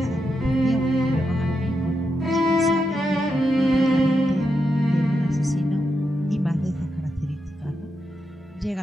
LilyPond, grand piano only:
\new Staff \with { instrumentName = "Grand piano" } { \clef bass \time 6/8 \key f \major \tempo 4. = 55 <c, f, c f>16 c16 f16 c16 f16 c16 f,16 c16 f16 c16 f16 c16 | g,16 d16 g16 d16 g16 d16 g,16 d16 g16 d16 g16 d16 | d,16 d16 g16 d16 g16 d16 g,16 d16 g16 d16 g16 d16 | f,4. <f a e'>4. | }